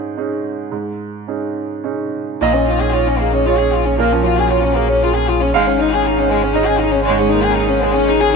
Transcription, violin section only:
2.41 A#3
2.54 C#4
2.67 F4
2.81 G#4
2.92 F4
3.07 C#4
3.18 A#3
3.33 C#4
3.46 F4
3.59 G#4
3.74 F4
3.86 C#4
3.99 A#3
4.12 C#4
4.24 F4
4.39 G#4
4.50 F4
4.62 C#4
4.75 A#3
4.89 C#4
5.03 F4
5.15 G#4
5.29 F4
5.41 C#4
5.54 G#3
5.67 C#4
5.79 D#4
5.93 G#4
6.05 D#4
6.18 C#4
6.30 G#3
6.42 C#4
6.53 D#4
6.67 G#4
6.80 D#4
6.92 C#4
7.04 G#3
7.18 C#4
7.31 D#4
7.43 G#4
7.54 D#4
7.68 C#4
7.82 G#3
7.94 C#4
8.08 D#4
8.20 G#4

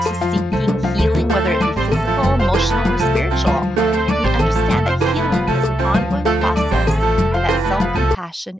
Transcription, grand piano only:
Already playing: F3 F4 F5
0.21 F3 F4 F5
0.53 A3 A4 C5
0.84 F3 F4 F5
1.00 A3 A4 C5
1.30 F3 F4 F5
1.46 A3 A4 A5
1.76 C4 C5 C6
2.08 A3 A4 A5
2.39 F4 F5 F6
2.70 A3 A4 A5
2.86 F3 F4 F5
3.02 A3 A4 A5
3.32 C4 C5 C6
3.48 F3 F4 F5
3.78 F3 F4 F5
3.92 A3 A4 A5
4.24 C4 C5 C6
4.55 A3 A4 A5
4.86 F4 F5 F6
5.17 A3 A4 A5
5.32 F3 F4 F5
5.48 A3 A4 A5
5.79 C4 C5 C6
5.94 F3 F4 F5
6.26 F3 F4 F5
6.41 A3 A4 A5
6.72 C4 C5 C6
7.02 A3 A4 A5
7.34 F4 F5 F6
7.65 A3 A4 A5
7.81 F3 F4 F5
7.97 A3 A4 A5

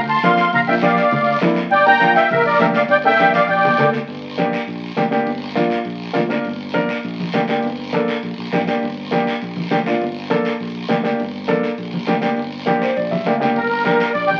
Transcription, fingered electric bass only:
Already playing: D2
0.23 F2
0.53 A#1
1.12 D2
1.42 F2
1.71 G1
2.30 A#1
2.59 D2
2.88 G1
3.49 A#1
3.78 D2
4.08 G1
4.67 A#1
4.96 D2
5.26 G1
5.85 A#1
6.15 D2
6.45 G1
7.04 A#1
7.34 D2
7.63 G1
8.23 A#1
8.38 A#1
8.53 A1
8.68 G1
8.83 G1
9.42 A#1
9.71 D2
10.01 G1
10.61 A#1
10.89 D2
11.20 G1
11.78 A#1
12.08 D2
12.37 G1
12.97 A#1
13.26 D2
13.56 G1
14.15 A#1

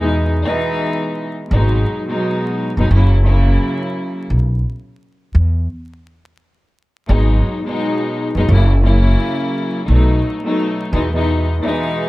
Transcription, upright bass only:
Already playing: E2
1.51 G#1
2.77 F#1
2.91 F#1
4.30 B1
5.35 E2
7.09 G#1
8.35 F#1
8.49 F#1
9.88 B1
10.93 E2

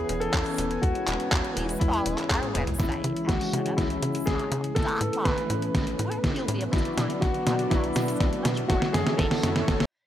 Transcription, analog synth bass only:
0.09 E1
0.34 E2
0.58 E1
0.83 E2
1.08 E1
1.32 E2
1.57 E1
1.81 E2
2.06 E1
2.30 E2
2.55 E1
2.80 C#2
3.04 C#3
3.29 C#2
3.53 C#3
3.78 C#2
4.03 C#3
4.27 C#2
4.52 C#3
4.76 A1
5.01 A2
5.25 A1
5.50 A2
5.75 A1
5.99 A2
6.24 A1
6.48 A2
6.73 B1
6.97 B2
7.22 B1
7.47 B2
7.71 B1
7.96 B2
8.21 B1
8.45 B2
8.70 F#1
8.94 F#2
9.19 F#1
9.43 F#2
9.68 F#1

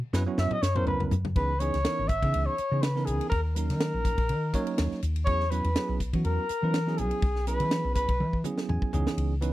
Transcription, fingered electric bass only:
0.13 F#2
0.38 F#2
0.51 muted fingered electric bass stroke
0.62 F#2
0.87 C#2
1.11 F#2
1.36 C#2
1.74 C#2
1.99 G#1
2.23 C#3
2.34 C#2
2.59 muted fingered electric bass stroke
2.72 C#3
3.07 C#2
3.32 D#2
3.70 D#3
3.94 A#1
4.18 A#1
4.30 D#3
4.79 D#2
5.03 D#2
5.27 E2
5.65 E2
5.89 B1
6.14 E3
6.25 E2
6.50 muted fingered electric bass stroke
6.63 E3
6.99 B1
7.23 B1
7.60 E3
7.84 B1
8.09 B1
8.20 E3
8.69 E2
8.93 C#2
9.17 C#2

